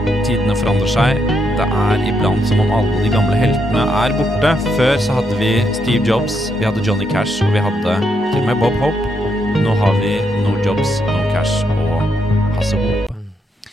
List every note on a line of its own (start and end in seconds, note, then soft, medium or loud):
0.00 7.38 G#1 medium
0.00 13.07 G#3 medium
0.00 13.07 B3 medium
0.00 13.07 D#4 medium
0.00 13.07 A#5 medium
0.06 0.21 G#2 medium
0.06 0.66 B4 medium
0.67 0.76 G#2 medium
0.67 1.30 B4 medium
0.98 1.13 C#3 loud
1.29 1.43 D#3 loud
1.29 1.77 G#4 medium
1.77 1.90 F#4 medium
1.90 2.04 G#2 medium
1.90 2.33 F#4 medium
2.20 2.29 D#3 medium
2.51 2.66 G#2 medium
2.51 3.14 G#4 medium
3.13 3.21 G#2 medium
3.13 3.73 F5 loud
3.43 3.58 C#3 loud
3.73 3.88 D#3 loud
3.73 4.68 D#5 medium
4.35 4.49 G#2 medium
4.65 4.74 D#3 medium
4.65 5.84 B4 medium
4.96 5.11 G#2 medium
5.57 5.66 G#2 medium
5.88 6.02 C#3 loud
6.18 6.33 D#3 loud
6.79 6.94 G#2 medium
7.10 7.19 D#3 medium
7.40 13.07 G#1 medium
7.40 7.56 G#2 medium
7.40 8.02 G#4 medium
8.02 8.11 G#2 medium
8.02 8.59 F#4 medium
8.33 8.47 C#3 loud
8.63 8.78 D#3 medium
8.63 9.51 G#4 medium
9.24 9.39 G#2 medium
9.55 9.64 D#3 medium
9.55 9.85 A#4 medium
9.85 10.00 G#2 medium
9.85 10.77 B4 medium
10.47 10.56 G#2 medium
10.77 10.92 C#3 loud
10.77 11.09 C#5 medium
11.08 11.23 D#3 loud
11.08 11.65 D#5 medium
11.69 11.84 G#2 medium
12.00 12.09 D#3 medium
12.30 12.45 G#2 medium
12.61 12.77 C#5 loud
12.77 13.07 B4 loud
12.92 13.01 G#2 medium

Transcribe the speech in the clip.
tidene forandrer seg. Det er iblant som om alle de gamle heltene er borte. Før så hadde vi Steve Jobs, vi hadde Johnny Cash, og vi hadde til og med Bob Hope. Nå har vi No Jobs, No Cash og Hasse Hope.